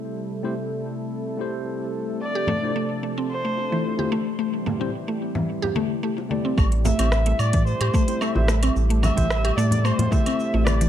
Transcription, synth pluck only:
X:1
M:4/4
L:1/16
Q:1/4=110
K:Am
V:1 name="Synth pluck"
z16 | z G A, z A, z A, C z A,2 E, z G A, z | A, z A, C z A,2 E, z G A, z A, z A, C | A, z A, C z A,2 E, z G A, z A, z A, C |
z A,2 E, z G A, z A, z A, C z A,2 E, |]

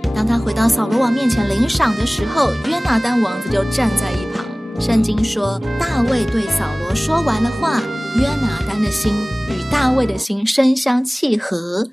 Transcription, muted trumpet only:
X:1
M:4/4
L:1/8
Q:"Swing 16ths" 1/4=70
K:Cm
V:1 name="Muted trumpet"
z2 c2 e d c2 | d4 z c ^c2 | e2 f2 e2 =e z |]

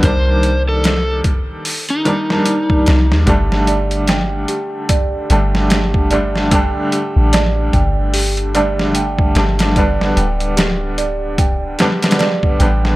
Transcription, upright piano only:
X:1
M:4/4
L:1/16
Q:"Swing 16ths" 1/4=74
K:Cdor
V:1 name="Upright piano" clef=bass
[E,G,B,D]8- [E,G,B,D]2 [E,G,B,D] [E,G,B,D] z4 | [D,G,A,D]8- [D,G,A,D]2 [D,G,A,D]4 [D,G,A,D]2 | [D,G,A,D]8- [D,G,A,D]2 [D,G,A,D]4 [D,G,A,D]2 | [D,G,=B,D]8- [D,G,B,D]2 [D,G,B,D]4 [D,G,B,D]2 |]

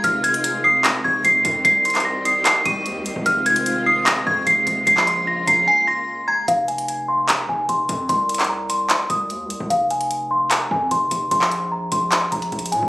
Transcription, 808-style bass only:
X:1
M:4/4
L:1/16
Q:1/4=149
K:Fm
V:1 name="808-style bass" clef=bass
F,,,8- F,,,2 F,,,2 F,,,2 F,,2 | C,,8- C,,2 C,,2 E,,3/2 C,,3/2 C,, | F,,,8- F,,,2 F,,2 F,,,2 F,,,2 | B,,,6 B,,,2 z8 |
F,,,8- F,,,2 F,,,2 F,,,2 F,,2 | C,,8- C,,2 C,,2 E,,3/2 C,,3/2 C,, | F,,,8- F,,,2 F,,2 F,,,2 F,,,2 | B,,,6 B,,,4 B,,,2 B,,,2 B,, B,,, |]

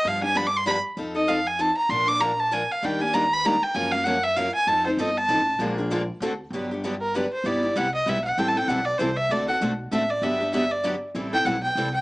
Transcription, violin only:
X:1
M:3/4
L:1/8
Q:"Swing" 1/4=194
K:Fdor
V:1 name="Violin"
f a (3=b d' c' b z | z e f a =a b | c' d' b =a _a f | g a b _c' b g |
a f _g _f =f a | =a c e a3 | z6 | [K:G] z3 _B =B c |
d2 f _e =e f | (3g a g f d c e | d f z2 e d | e2 e d z2 |
z g f g2 g |]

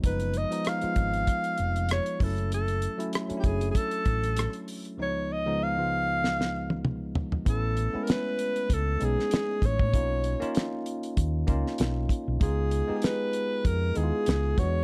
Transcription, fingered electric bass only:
X:1
M:4/4
L:1/16
Q:"Swing 16ths" 1/4=97
K:C#mix
V:1 name="Fingered electric bass" clef=bass
F,,,3 z3 _A,,,2 z2 =F,,,3 z ^F,,,2- | F,,,3 z3 F,,,2 z2 =A,,,3 z3 | z16 | =A,,,3 z4 z C,,2 B,,, z3 A,,, =A,, |
B,,,3 z4 z D,,2 C,, z B,,,2 z B,,, | C,,3 z4 z E,,2 D,, z C,,2 =E,,2 |]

